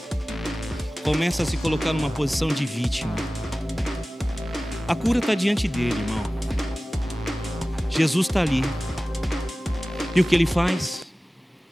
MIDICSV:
0, 0, Header, 1, 5, 480
1, 0, Start_track
1, 0, Key_signature, 0, "minor"
1, 0, Tempo, 340909
1, 161, Time_signature, 4, 2, 24, 8
1, 15525, End_track
2, 0, Start_track
2, 0, Title_t, "Analog synth pad"
2, 0, Program_c, 0, 89
2, 0, Note_on_c, 0, 60, 82
2, 0, Note_on_c, 0, 69, 74
2, 0, Note_on_c, 0, 74, 92
2, 2023, Note_off_c, 0, 69, 0
2, 2047, Note_off_c, 0, 74, 0
2, 2080, Note_on_c, 0, 67, 76
2, 2082, Note_on_c, 0, 76, 88
2, 9728, Note_off_c, 0, 76, 0
2, 9761, Note_on_c, 0, 72, 93
2, 15525, Note_off_c, 0, 60, 0
2, 15525, Note_off_c, 0, 67, 0
2, 15525, Note_off_c, 0, 72, 0
2, 15525, End_track
3, 0, Start_track
3, 0, Title_t, "Detuned saw bass"
3, 0, Program_c, 1, 39
3, 400, Note_on_c, 1, 33, 99
3, 1101, Note_off_c, 1, 33, 0
3, 1840, Note_on_c, 1, 33, 94
3, 2061, Note_off_c, 1, 33, 0
3, 2080, Note_on_c, 1, 33, 104
3, 2301, Note_off_c, 1, 33, 0
3, 2320, Note_on_c, 1, 33, 100
3, 3021, Note_off_c, 1, 33, 0
3, 4240, Note_on_c, 1, 33, 98
3, 4941, Note_off_c, 1, 33, 0
3, 5920, Note_on_c, 1, 33, 99
3, 6141, Note_off_c, 1, 33, 0
3, 6160, Note_on_c, 1, 33, 103
3, 6861, Note_off_c, 1, 33, 0
3, 8080, Note_on_c, 1, 33, 100
3, 8781, Note_off_c, 1, 33, 0
3, 9761, Note_on_c, 1, 33, 97
3, 9981, Note_off_c, 1, 33, 0
3, 10000, Note_on_c, 1, 33, 98
3, 10701, Note_off_c, 1, 33, 0
3, 11919, Note_on_c, 1, 33, 100
3, 12620, Note_off_c, 1, 33, 0
3, 13600, Note_on_c, 1, 33, 101
3, 13821, Note_off_c, 1, 33, 0
3, 13840, Note_on_c, 1, 33, 102
3, 14541, Note_off_c, 1, 33, 0
3, 15525, End_track
4, 0, Start_track
4, 0, Title_t, "Wobble bass"
4, 0, Program_c, 2, 39
4, 3039, Note_on_c, 2, 33, 99
4, 3501, Note_off_c, 2, 33, 0
4, 4960, Note_on_c, 2, 33, 97
4, 5661, Note_off_c, 2, 33, 0
4, 6879, Note_on_c, 2, 33, 100
4, 7340, Note_off_c, 2, 33, 0
4, 8800, Note_on_c, 2, 33, 97
4, 9501, Note_off_c, 2, 33, 0
4, 10719, Note_on_c, 2, 33, 98
4, 11180, Note_off_c, 2, 33, 0
4, 12639, Note_on_c, 2, 33, 100
4, 13341, Note_off_c, 2, 33, 0
4, 14560, Note_on_c, 2, 33, 100
4, 15021, Note_off_c, 2, 33, 0
4, 15525, End_track
5, 0, Start_track
5, 0, Title_t, "Drums"
5, 40, Note_on_c, 9, 38, 54
5, 159, Note_on_c, 9, 42, 88
5, 160, Note_on_c, 9, 36, 124
5, 160, Note_on_c, 9, 51, 87
5, 181, Note_off_c, 9, 38, 0
5, 280, Note_on_c, 9, 38, 38
5, 300, Note_off_c, 9, 36, 0
5, 300, Note_off_c, 9, 42, 0
5, 301, Note_off_c, 9, 51, 0
5, 399, Note_on_c, 9, 40, 35
5, 399, Note_on_c, 9, 42, 99
5, 400, Note_on_c, 9, 51, 67
5, 421, Note_off_c, 9, 38, 0
5, 540, Note_off_c, 9, 40, 0
5, 540, Note_off_c, 9, 42, 0
5, 541, Note_off_c, 9, 51, 0
5, 640, Note_on_c, 9, 38, 123
5, 640, Note_on_c, 9, 42, 85
5, 640, Note_on_c, 9, 51, 92
5, 760, Note_off_c, 9, 51, 0
5, 760, Note_on_c, 9, 51, 45
5, 780, Note_off_c, 9, 42, 0
5, 781, Note_off_c, 9, 38, 0
5, 880, Note_off_c, 9, 51, 0
5, 880, Note_on_c, 9, 46, 79
5, 880, Note_on_c, 9, 51, 69
5, 1000, Note_on_c, 9, 36, 60
5, 1000, Note_on_c, 9, 38, 35
5, 1021, Note_off_c, 9, 46, 0
5, 1021, Note_off_c, 9, 51, 0
5, 1119, Note_on_c, 9, 42, 86
5, 1120, Note_off_c, 9, 36, 0
5, 1120, Note_on_c, 9, 36, 61
5, 1120, Note_on_c, 9, 51, 86
5, 1141, Note_off_c, 9, 38, 0
5, 1260, Note_off_c, 9, 42, 0
5, 1261, Note_off_c, 9, 36, 0
5, 1261, Note_off_c, 9, 51, 0
5, 1359, Note_on_c, 9, 42, 101
5, 1360, Note_on_c, 9, 38, 109
5, 1360, Note_on_c, 9, 51, 79
5, 1480, Note_off_c, 9, 38, 0
5, 1480, Note_off_c, 9, 51, 0
5, 1480, Note_on_c, 9, 36, 104
5, 1480, Note_on_c, 9, 38, 110
5, 1480, Note_on_c, 9, 40, 36
5, 1480, Note_on_c, 9, 51, 83
5, 1500, Note_off_c, 9, 42, 0
5, 1599, Note_off_c, 9, 38, 0
5, 1599, Note_off_c, 9, 51, 0
5, 1599, Note_on_c, 9, 38, 110
5, 1599, Note_on_c, 9, 51, 81
5, 1600, Note_off_c, 9, 38, 0
5, 1600, Note_on_c, 9, 38, 113
5, 1600, Note_on_c, 9, 42, 82
5, 1620, Note_off_c, 9, 36, 0
5, 1620, Note_off_c, 9, 40, 0
5, 1740, Note_off_c, 9, 38, 0
5, 1740, Note_off_c, 9, 42, 0
5, 1740, Note_off_c, 9, 51, 0
5, 1840, Note_on_c, 9, 46, 80
5, 1840, Note_on_c, 9, 51, 66
5, 1960, Note_off_c, 9, 51, 0
5, 1960, Note_on_c, 9, 38, 113
5, 1960, Note_on_c, 9, 51, 87
5, 1981, Note_off_c, 9, 46, 0
5, 2080, Note_off_c, 9, 51, 0
5, 2080, Note_on_c, 9, 36, 125
5, 2080, Note_on_c, 9, 42, 89
5, 2080, Note_on_c, 9, 49, 81
5, 2080, Note_on_c, 9, 51, 88
5, 2101, Note_off_c, 9, 38, 0
5, 2201, Note_on_c, 9, 38, 52
5, 2221, Note_off_c, 9, 36, 0
5, 2221, Note_off_c, 9, 42, 0
5, 2221, Note_off_c, 9, 49, 0
5, 2221, Note_off_c, 9, 51, 0
5, 2320, Note_on_c, 9, 42, 102
5, 2321, Note_on_c, 9, 51, 68
5, 2341, Note_off_c, 9, 38, 0
5, 2461, Note_off_c, 9, 42, 0
5, 2461, Note_off_c, 9, 51, 0
5, 2560, Note_on_c, 9, 38, 120
5, 2560, Note_on_c, 9, 42, 86
5, 2560, Note_on_c, 9, 51, 91
5, 2701, Note_off_c, 9, 38, 0
5, 2701, Note_off_c, 9, 42, 0
5, 2701, Note_off_c, 9, 51, 0
5, 2800, Note_on_c, 9, 51, 71
5, 2801, Note_on_c, 9, 40, 36
5, 2801, Note_on_c, 9, 46, 81
5, 2941, Note_off_c, 9, 40, 0
5, 2941, Note_off_c, 9, 46, 0
5, 2941, Note_off_c, 9, 51, 0
5, 3041, Note_on_c, 9, 42, 84
5, 3041, Note_on_c, 9, 51, 90
5, 3181, Note_off_c, 9, 42, 0
5, 3181, Note_off_c, 9, 51, 0
5, 3280, Note_on_c, 9, 36, 110
5, 3281, Note_on_c, 9, 38, 47
5, 3281, Note_on_c, 9, 42, 97
5, 3281, Note_on_c, 9, 51, 69
5, 3421, Note_off_c, 9, 36, 0
5, 3422, Note_off_c, 9, 38, 0
5, 3422, Note_off_c, 9, 42, 0
5, 3422, Note_off_c, 9, 51, 0
5, 3521, Note_on_c, 9, 38, 116
5, 3521, Note_on_c, 9, 42, 80
5, 3521, Note_on_c, 9, 51, 90
5, 3641, Note_off_c, 9, 38, 0
5, 3641, Note_on_c, 9, 38, 40
5, 3641, Note_on_c, 9, 40, 50
5, 3661, Note_off_c, 9, 42, 0
5, 3662, Note_off_c, 9, 51, 0
5, 3760, Note_on_c, 9, 46, 76
5, 3761, Note_on_c, 9, 51, 72
5, 3781, Note_off_c, 9, 40, 0
5, 3782, Note_off_c, 9, 38, 0
5, 3882, Note_on_c, 9, 38, 54
5, 3901, Note_off_c, 9, 46, 0
5, 3902, Note_off_c, 9, 51, 0
5, 4000, Note_on_c, 9, 36, 127
5, 4000, Note_on_c, 9, 42, 83
5, 4001, Note_on_c, 9, 51, 89
5, 4022, Note_off_c, 9, 38, 0
5, 4121, Note_on_c, 9, 38, 38
5, 4141, Note_off_c, 9, 36, 0
5, 4141, Note_off_c, 9, 42, 0
5, 4142, Note_off_c, 9, 51, 0
5, 4240, Note_on_c, 9, 40, 36
5, 4240, Note_on_c, 9, 42, 96
5, 4241, Note_on_c, 9, 51, 67
5, 4262, Note_off_c, 9, 38, 0
5, 4381, Note_off_c, 9, 40, 0
5, 4381, Note_off_c, 9, 42, 0
5, 4382, Note_off_c, 9, 51, 0
5, 4480, Note_on_c, 9, 38, 124
5, 4480, Note_on_c, 9, 42, 84
5, 4481, Note_off_c, 9, 38, 0
5, 4481, Note_on_c, 9, 38, 121
5, 4481, Note_on_c, 9, 51, 93
5, 4601, Note_off_c, 9, 51, 0
5, 4601, Note_on_c, 9, 51, 44
5, 4621, Note_off_c, 9, 38, 0
5, 4621, Note_off_c, 9, 42, 0
5, 4720, Note_on_c, 9, 46, 76
5, 4721, Note_off_c, 9, 51, 0
5, 4721, Note_on_c, 9, 51, 70
5, 4840, Note_on_c, 9, 36, 65
5, 4840, Note_on_c, 9, 38, 39
5, 4861, Note_off_c, 9, 46, 0
5, 4862, Note_off_c, 9, 51, 0
5, 4961, Note_off_c, 9, 38, 0
5, 4961, Note_on_c, 9, 38, 105
5, 4961, Note_on_c, 9, 42, 82
5, 4961, Note_on_c, 9, 51, 77
5, 4981, Note_off_c, 9, 36, 0
5, 5081, Note_off_c, 9, 51, 0
5, 5081, Note_on_c, 9, 51, 41
5, 5101, Note_off_c, 9, 42, 0
5, 5102, Note_off_c, 9, 38, 0
5, 5200, Note_on_c, 9, 42, 96
5, 5201, Note_off_c, 9, 51, 0
5, 5201, Note_on_c, 9, 51, 64
5, 5320, Note_on_c, 9, 36, 115
5, 5320, Note_on_c, 9, 40, 37
5, 5321, Note_off_c, 9, 51, 0
5, 5321, Note_on_c, 9, 38, 109
5, 5321, Note_on_c, 9, 51, 81
5, 5341, Note_off_c, 9, 42, 0
5, 5440, Note_off_c, 9, 38, 0
5, 5440, Note_on_c, 9, 38, 121
5, 5440, Note_on_c, 9, 42, 79
5, 5441, Note_off_c, 9, 51, 0
5, 5441, Note_on_c, 9, 51, 41
5, 5461, Note_off_c, 9, 36, 0
5, 5461, Note_off_c, 9, 40, 0
5, 5560, Note_off_c, 9, 51, 0
5, 5560, Note_on_c, 9, 51, 62
5, 5581, Note_off_c, 9, 38, 0
5, 5581, Note_off_c, 9, 42, 0
5, 5680, Note_off_c, 9, 51, 0
5, 5680, Note_on_c, 9, 46, 75
5, 5680, Note_on_c, 9, 51, 72
5, 5821, Note_off_c, 9, 46, 0
5, 5821, Note_off_c, 9, 51, 0
5, 5920, Note_on_c, 9, 36, 127
5, 5920, Note_on_c, 9, 42, 80
5, 5921, Note_on_c, 9, 51, 93
5, 6040, Note_on_c, 9, 38, 51
5, 6061, Note_off_c, 9, 36, 0
5, 6061, Note_off_c, 9, 42, 0
5, 6061, Note_off_c, 9, 51, 0
5, 6160, Note_on_c, 9, 42, 91
5, 6160, Note_on_c, 9, 51, 70
5, 6181, Note_off_c, 9, 38, 0
5, 6301, Note_off_c, 9, 42, 0
5, 6301, Note_off_c, 9, 51, 0
5, 6400, Note_on_c, 9, 38, 124
5, 6400, Note_on_c, 9, 42, 79
5, 6400, Note_on_c, 9, 51, 90
5, 6540, Note_off_c, 9, 42, 0
5, 6541, Note_off_c, 9, 38, 0
5, 6541, Note_off_c, 9, 51, 0
5, 6640, Note_on_c, 9, 40, 35
5, 6640, Note_on_c, 9, 46, 83
5, 6640, Note_on_c, 9, 51, 73
5, 6781, Note_off_c, 9, 40, 0
5, 6781, Note_off_c, 9, 46, 0
5, 6781, Note_off_c, 9, 51, 0
5, 6880, Note_on_c, 9, 42, 80
5, 6880, Note_on_c, 9, 51, 88
5, 7021, Note_off_c, 9, 42, 0
5, 7021, Note_off_c, 9, 51, 0
5, 7120, Note_on_c, 9, 36, 114
5, 7120, Note_on_c, 9, 38, 46
5, 7120, Note_on_c, 9, 42, 96
5, 7120, Note_on_c, 9, 51, 68
5, 7261, Note_off_c, 9, 36, 0
5, 7261, Note_off_c, 9, 38, 0
5, 7261, Note_off_c, 9, 42, 0
5, 7261, Note_off_c, 9, 51, 0
5, 7360, Note_on_c, 9, 38, 120
5, 7360, Note_on_c, 9, 42, 74
5, 7360, Note_on_c, 9, 51, 89
5, 7480, Note_off_c, 9, 38, 0
5, 7480, Note_on_c, 9, 38, 40
5, 7480, Note_on_c, 9, 40, 49
5, 7501, Note_off_c, 9, 42, 0
5, 7501, Note_off_c, 9, 51, 0
5, 7600, Note_on_c, 9, 51, 71
5, 7601, Note_on_c, 9, 46, 80
5, 7621, Note_off_c, 9, 38, 0
5, 7621, Note_off_c, 9, 40, 0
5, 7720, Note_on_c, 9, 38, 54
5, 7741, Note_off_c, 9, 46, 0
5, 7741, Note_off_c, 9, 51, 0
5, 7840, Note_on_c, 9, 36, 126
5, 7840, Note_on_c, 9, 42, 80
5, 7840, Note_on_c, 9, 51, 89
5, 7861, Note_off_c, 9, 38, 0
5, 7961, Note_on_c, 9, 38, 39
5, 7981, Note_off_c, 9, 36, 0
5, 7981, Note_off_c, 9, 42, 0
5, 7981, Note_off_c, 9, 51, 0
5, 8081, Note_on_c, 9, 40, 34
5, 8081, Note_on_c, 9, 42, 89
5, 8081, Note_on_c, 9, 51, 71
5, 8102, Note_off_c, 9, 38, 0
5, 8221, Note_off_c, 9, 51, 0
5, 8222, Note_off_c, 9, 40, 0
5, 8222, Note_off_c, 9, 42, 0
5, 8320, Note_on_c, 9, 38, 118
5, 8320, Note_on_c, 9, 42, 77
5, 8320, Note_on_c, 9, 51, 89
5, 8440, Note_off_c, 9, 51, 0
5, 8440, Note_on_c, 9, 51, 45
5, 8461, Note_off_c, 9, 38, 0
5, 8461, Note_off_c, 9, 42, 0
5, 8560, Note_on_c, 9, 46, 82
5, 8561, Note_off_c, 9, 51, 0
5, 8561, Note_on_c, 9, 51, 71
5, 8679, Note_on_c, 9, 38, 39
5, 8680, Note_on_c, 9, 36, 67
5, 8701, Note_off_c, 9, 46, 0
5, 8701, Note_off_c, 9, 51, 0
5, 8800, Note_on_c, 9, 42, 78
5, 8820, Note_off_c, 9, 38, 0
5, 8821, Note_off_c, 9, 36, 0
5, 8940, Note_off_c, 9, 42, 0
5, 9040, Note_on_c, 9, 42, 90
5, 9041, Note_on_c, 9, 46, 83
5, 9160, Note_on_c, 9, 36, 110
5, 9160, Note_on_c, 9, 40, 34
5, 9161, Note_on_c, 9, 51, 46
5, 9180, Note_off_c, 9, 42, 0
5, 9181, Note_off_c, 9, 46, 0
5, 9279, Note_on_c, 9, 38, 119
5, 9279, Note_on_c, 9, 42, 77
5, 9281, Note_off_c, 9, 38, 0
5, 9281, Note_off_c, 9, 51, 0
5, 9281, Note_on_c, 9, 38, 118
5, 9281, Note_on_c, 9, 51, 92
5, 9300, Note_off_c, 9, 40, 0
5, 9301, Note_off_c, 9, 36, 0
5, 9420, Note_off_c, 9, 42, 0
5, 9421, Note_off_c, 9, 38, 0
5, 9421, Note_off_c, 9, 51, 0
5, 9520, Note_on_c, 9, 46, 81
5, 9521, Note_on_c, 9, 51, 75
5, 9661, Note_off_c, 9, 46, 0
5, 9662, Note_off_c, 9, 51, 0
5, 9760, Note_on_c, 9, 36, 123
5, 9760, Note_on_c, 9, 42, 79
5, 9761, Note_on_c, 9, 51, 91
5, 9881, Note_on_c, 9, 38, 50
5, 9901, Note_off_c, 9, 36, 0
5, 9901, Note_off_c, 9, 42, 0
5, 9901, Note_off_c, 9, 51, 0
5, 10000, Note_on_c, 9, 42, 91
5, 10001, Note_on_c, 9, 51, 69
5, 10021, Note_off_c, 9, 38, 0
5, 10141, Note_off_c, 9, 42, 0
5, 10141, Note_off_c, 9, 51, 0
5, 10240, Note_on_c, 9, 38, 122
5, 10240, Note_on_c, 9, 42, 78
5, 10241, Note_off_c, 9, 38, 0
5, 10241, Note_on_c, 9, 38, 118
5, 10241, Note_on_c, 9, 51, 89
5, 10381, Note_off_c, 9, 38, 0
5, 10381, Note_off_c, 9, 42, 0
5, 10381, Note_off_c, 9, 51, 0
5, 10480, Note_on_c, 9, 40, 33
5, 10480, Note_on_c, 9, 46, 88
5, 10480, Note_on_c, 9, 51, 72
5, 10621, Note_off_c, 9, 40, 0
5, 10621, Note_off_c, 9, 46, 0
5, 10621, Note_off_c, 9, 51, 0
5, 10720, Note_on_c, 9, 42, 79
5, 10720, Note_on_c, 9, 51, 84
5, 10860, Note_off_c, 9, 42, 0
5, 10861, Note_off_c, 9, 51, 0
5, 10959, Note_on_c, 9, 42, 90
5, 10960, Note_on_c, 9, 36, 111
5, 10960, Note_on_c, 9, 38, 47
5, 10960, Note_on_c, 9, 51, 69
5, 11100, Note_off_c, 9, 42, 0
5, 11101, Note_off_c, 9, 36, 0
5, 11101, Note_off_c, 9, 38, 0
5, 11101, Note_off_c, 9, 51, 0
5, 11200, Note_on_c, 9, 38, 119
5, 11200, Note_on_c, 9, 42, 74
5, 11200, Note_on_c, 9, 51, 91
5, 11320, Note_off_c, 9, 38, 0
5, 11320, Note_on_c, 9, 38, 41
5, 11320, Note_on_c, 9, 40, 47
5, 11340, Note_off_c, 9, 42, 0
5, 11341, Note_off_c, 9, 51, 0
5, 11439, Note_on_c, 9, 46, 85
5, 11440, Note_on_c, 9, 51, 71
5, 11460, Note_off_c, 9, 40, 0
5, 11461, Note_off_c, 9, 38, 0
5, 11560, Note_on_c, 9, 38, 54
5, 11580, Note_off_c, 9, 46, 0
5, 11581, Note_off_c, 9, 51, 0
5, 11679, Note_on_c, 9, 42, 81
5, 11680, Note_on_c, 9, 36, 123
5, 11680, Note_on_c, 9, 51, 91
5, 11701, Note_off_c, 9, 38, 0
5, 11800, Note_on_c, 9, 38, 38
5, 11820, Note_off_c, 9, 36, 0
5, 11820, Note_off_c, 9, 42, 0
5, 11820, Note_off_c, 9, 51, 0
5, 11919, Note_on_c, 9, 40, 33
5, 11919, Note_on_c, 9, 42, 93
5, 11920, Note_on_c, 9, 51, 71
5, 11940, Note_off_c, 9, 38, 0
5, 12060, Note_off_c, 9, 40, 0
5, 12060, Note_off_c, 9, 42, 0
5, 12061, Note_off_c, 9, 51, 0
5, 12159, Note_on_c, 9, 38, 119
5, 12159, Note_on_c, 9, 42, 79
5, 12160, Note_off_c, 9, 38, 0
5, 12160, Note_on_c, 9, 38, 119
5, 12160, Note_on_c, 9, 51, 90
5, 12280, Note_off_c, 9, 51, 0
5, 12280, Note_on_c, 9, 51, 46
5, 12300, Note_off_c, 9, 42, 0
5, 12301, Note_off_c, 9, 38, 0
5, 12399, Note_on_c, 9, 46, 85
5, 12400, Note_off_c, 9, 51, 0
5, 12400, Note_on_c, 9, 51, 73
5, 12519, Note_on_c, 9, 36, 59
5, 12519, Note_on_c, 9, 38, 35
5, 12540, Note_off_c, 9, 46, 0
5, 12541, Note_off_c, 9, 51, 0
5, 12639, Note_on_c, 9, 42, 82
5, 12640, Note_off_c, 9, 38, 0
5, 12640, Note_on_c, 9, 38, 104
5, 12640, Note_on_c, 9, 51, 76
5, 12660, Note_off_c, 9, 36, 0
5, 12761, Note_off_c, 9, 51, 0
5, 12761, Note_on_c, 9, 51, 40
5, 12780, Note_off_c, 9, 42, 0
5, 12781, Note_off_c, 9, 38, 0
5, 12879, Note_on_c, 9, 42, 93
5, 12880, Note_off_c, 9, 51, 0
5, 12880, Note_on_c, 9, 51, 65
5, 12999, Note_on_c, 9, 36, 104
5, 12999, Note_on_c, 9, 40, 34
5, 13000, Note_off_c, 9, 51, 0
5, 13000, Note_on_c, 9, 38, 110
5, 13000, Note_on_c, 9, 51, 85
5, 13020, Note_off_c, 9, 42, 0
5, 13120, Note_off_c, 9, 38, 0
5, 13120, Note_off_c, 9, 51, 0
5, 13120, Note_on_c, 9, 38, 112
5, 13120, Note_on_c, 9, 42, 78
5, 13120, Note_on_c, 9, 51, 42
5, 13140, Note_off_c, 9, 36, 0
5, 13140, Note_off_c, 9, 40, 0
5, 13241, Note_off_c, 9, 51, 0
5, 13241, Note_on_c, 9, 51, 62
5, 13260, Note_off_c, 9, 38, 0
5, 13260, Note_off_c, 9, 42, 0
5, 13360, Note_on_c, 9, 46, 83
5, 13361, Note_off_c, 9, 51, 0
5, 13361, Note_on_c, 9, 51, 72
5, 13500, Note_off_c, 9, 46, 0
5, 13502, Note_off_c, 9, 51, 0
5, 13600, Note_on_c, 9, 36, 122
5, 13600, Note_on_c, 9, 42, 86
5, 13601, Note_on_c, 9, 51, 89
5, 13720, Note_on_c, 9, 38, 52
5, 13741, Note_off_c, 9, 36, 0
5, 13741, Note_off_c, 9, 42, 0
5, 13742, Note_off_c, 9, 51, 0
5, 13839, Note_on_c, 9, 42, 98
5, 13840, Note_on_c, 9, 51, 67
5, 13861, Note_off_c, 9, 38, 0
5, 13980, Note_off_c, 9, 42, 0
5, 13981, Note_off_c, 9, 51, 0
5, 14080, Note_on_c, 9, 38, 120
5, 14080, Note_on_c, 9, 42, 84
5, 14080, Note_on_c, 9, 51, 92
5, 14221, Note_off_c, 9, 38, 0
5, 14221, Note_off_c, 9, 42, 0
5, 14221, Note_off_c, 9, 51, 0
5, 14320, Note_on_c, 9, 40, 35
5, 14320, Note_on_c, 9, 46, 85
5, 14321, Note_on_c, 9, 51, 70
5, 14461, Note_off_c, 9, 40, 0
5, 14461, Note_off_c, 9, 46, 0
5, 14461, Note_off_c, 9, 51, 0
5, 14560, Note_on_c, 9, 42, 84
5, 14560, Note_on_c, 9, 51, 88
5, 14701, Note_off_c, 9, 42, 0
5, 14701, Note_off_c, 9, 51, 0
5, 14800, Note_on_c, 9, 36, 103
5, 14800, Note_on_c, 9, 38, 47
5, 14800, Note_on_c, 9, 42, 96
5, 14800, Note_on_c, 9, 51, 70
5, 14941, Note_off_c, 9, 36, 0
5, 14941, Note_off_c, 9, 38, 0
5, 14941, Note_off_c, 9, 42, 0
5, 14941, Note_off_c, 9, 51, 0
5, 15040, Note_on_c, 9, 38, 108
5, 15040, Note_on_c, 9, 42, 80
5, 15040, Note_on_c, 9, 51, 88
5, 15160, Note_off_c, 9, 38, 0
5, 15160, Note_on_c, 9, 38, 40
5, 15160, Note_on_c, 9, 40, 48
5, 15180, Note_off_c, 9, 51, 0
5, 15181, Note_off_c, 9, 42, 0
5, 15280, Note_on_c, 9, 46, 83
5, 15280, Note_on_c, 9, 51, 72
5, 15301, Note_off_c, 9, 38, 0
5, 15301, Note_off_c, 9, 40, 0
5, 15400, Note_on_c, 9, 38, 55
5, 15420, Note_off_c, 9, 51, 0
5, 15421, Note_off_c, 9, 46, 0
5, 15525, Note_off_c, 9, 38, 0
5, 15525, End_track
0, 0, End_of_file